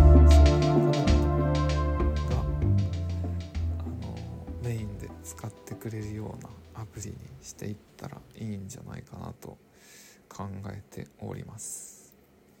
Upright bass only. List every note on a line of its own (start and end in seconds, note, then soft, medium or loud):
0.00 0.42 D2 medium
1.07 1.97 D2 medium
2.00 2.61 D2 medium
2.62 2.76 G2 medium
2.78 3.37 F2 medium
3.54 4.44 E2 medium
4.47 5.37 E2 medium
6.02 6.92 E2 medium
6.95 7.85 E2 medium
8.18 8.46 B1 medium